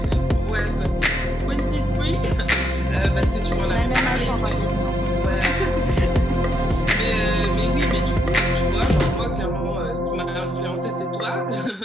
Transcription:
0.00 0.29 F1 loud
0.00 11.67 C3 medium
0.00 11.67 F3 medium
0.00 11.67 F4 medium
0.00 11.67 C5 medium
0.04 kick medium
0.12 kick loud
0.12 closed hi-hat medium
0.30 0.66 F1 loud
0.30 kick loud
0.30 closed hi-hat medium
0.49 closed hi-hat medium
0.59 cross-stick medium
0.67 1.39 D#1 loud
0.67 closed hi-hat medium
0.85 kick medium
0.85 closed hi-hat medium
1.04 clap loud
1.04 closed hi-hat medium
1.40 2.49 G1 loud
1.40 closed hi-hat medium
1.59 cross-stick medium
1.59 closed hi-hat medium
1.77 closed hi-hat medium
1.95 closed hi-hat medium
2.13 closed hi-hat medium
2.31 kick medium
2.31 closed hi-hat medium
2.50 3.22 C2 loud
2.50 clap loud
2.50 closed hi-hat medium
2.68 closed hi-hat soft
2.87 closed hi-hat medium
2.97 kick medium
3.05 kick loud
3.05 closed hi-hat medium
3.23 3.58 F1 medium
3.23 kick loud
3.23 closed hi-hat medium
3.42 closed hi-hat medium
3.52 cross-stick medium
3.60 4.32 D#1 loud
3.60 closed hi-hat medium
3.78 kick medium
3.78 closed hi-hat medium
3.96 clap loud
3.96 closed hi-hat medium
4.33 5.41 G1 loud
4.33 closed hi-hat medium
4.51 cross-stick medium
4.51 closed hi-hat medium
4.70 closed hi-hat medium
4.88 closed hi-hat medium
5.06 closed hi-hat medium
5.24 kick medium
5.24 closed hi-hat medium
5.43 6.15 F1 loud
5.43 clap loud
5.43 closed hi-hat medium
5.80 closed hi-hat medium
5.89 kick medium
5.97 kick loud
5.97 closed hi-hat medium
6.16 6.51 F1 loud
6.16 kick loud
6.16 closed hi-hat medium
6.34 closed hi-hat medium
6.44 cross-stick medium
6.52 7.24 D#1 loud
6.52 closed hi-hat medium
6.70 kick medium
6.70 closed hi-hat medium
6.89 clap loud
6.89 closed hi-hat medium
7.25 8.34 G1 loud
7.25 closed hi-hat medium
7.44 cross-stick medium
7.44 closed hi-hat medium
7.62 closed hi-hat medium
7.81 clap medium
7.81 closed hi-hat medium
7.91 cross-stick medium
7.99 closed hi-hat medium
8.17 kick medium
8.17 closed hi-hat medium
8.28 cross-stick medium
8.35 8.71 F1 loud
8.35 clap loud
8.35 closed hi-hat medium
8.54 closed hi-hat soft
8.72 9.07 F1 loud
8.72 closed hi-hat medium
8.82 kick medium
8.82 snare soft
8.90 kick loud
8.90 closed hi-hat medium
8.90 mid tom medium
9.01 snare medium
9.09 impact medium
11.20 cross-stick medium

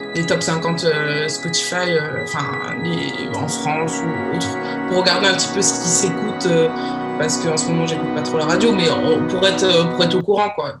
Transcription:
0.00 1.19 C#2 medium
0.00 1.23 B2 medium
0.00 1.23 E3 medium
0.00 1.23 G#3 medium
0.00 1.23 C#4 medium
0.00 3.00 G#4 medium
0.00 10.21 B6 medium
1.23 10.21 B1 medium
1.23 10.21 B2 medium
1.37 10.21 D#3 medium
2.37 6.21 A#3 medium
2.51 7.69 C#4 medium
3.08 10.21 F#4 medium
5.99 10.21 B3 medium
7.47 10.21 D#4 medium

